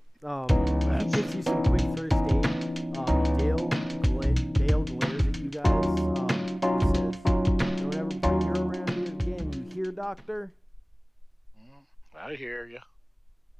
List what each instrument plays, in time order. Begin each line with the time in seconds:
0.49 upright bass C#2, tine electric piano E3 B3 C#4 D#4, kick, closed hi-hat
0.67 closed hi-hat
0.81 closed hi-hat
1.00 closed hi-hat
1.13 snare, closed hi-hat
1.32 closed hi-hat
1.46 tine electric piano E3 B3 C#4 D#4, closed hi-hat
1.64 upright bass B1, kick, closed hi-hat
1.79 closed hi-hat
1.97 closed hi-hat
2.10 tine electric piano E3 B3 C#4 D#4, kick, closed hi-hat
2.29 kick, closed hi-hat
2.43 snare, closed hi-hat
2.61 closed hi-hat
2.76 closed hi-hat
2.94 closed hi-hat
3.07 upright bass C#2, tine electric piano E3 B3 C#4 D#4, closed hi-hat
3.25 closed hi-hat
3.39 closed hi-hat
3.58 closed hi-hat
3.71 snare, closed hi-hat
3.90 closed hi-hat
4.04 kick, closed hi-hat
4.22 upright bass B1, closed hi-hat
4.37 closed hi-hat
4.55 kick, closed hi-hat
4.68 kick, closed hi-hat
4.87 closed hi-hat
5.01 snare, closed hi-hat
5.19 kick, closed hi-hat
5.34 closed hi-hat
5.53 closed hi-hat
5.64 upright bass D#2, tine electric piano F#3 C#4 D#4 F4, kick, closed hi-hat
5.83 closed hi-hat
5.97 closed hi-hat
6.16 closed hi-hat
6.29 snare, closed hi-hat
6.48 closed hi-hat
6.62 tine electric piano F#3 C#4 D#4 F4, closed hi-hat
6.80 upright bass C#2, kick, closed hi-hat
6.95 closed hi-hat
7.13 closed hi-hat
7.25 tine electric piano F#3 C#4 D#4 F4, kick, closed hi-hat
7.45 kick, closed hi-hat
7.59 snare, closed hi-hat
7.77 closed hi-hat
7.92 closed hi-hat
8.11 closed hi-hat
8.23 upright bass D#2, tine electric piano F#3 C#4 D#4 F4, closed hi-hat
8.41 closed hi-hat
8.55 closed hi-hat
8.74 closed hi-hat
8.87 snare, closed hi-hat
9.06 closed hi-hat
9.20 kick, closed hi-hat
9.38 upright bass C#2, closed hi-hat
9.53 closed hi-hat
9.71 closed hi-hat
9.85 closed hi-hat
10.03 closed hi-hat
10.17 snare, closed hi-hat
10.35 closed hi-hat
10.50 closed hi-hat
10.69 closed hi-hat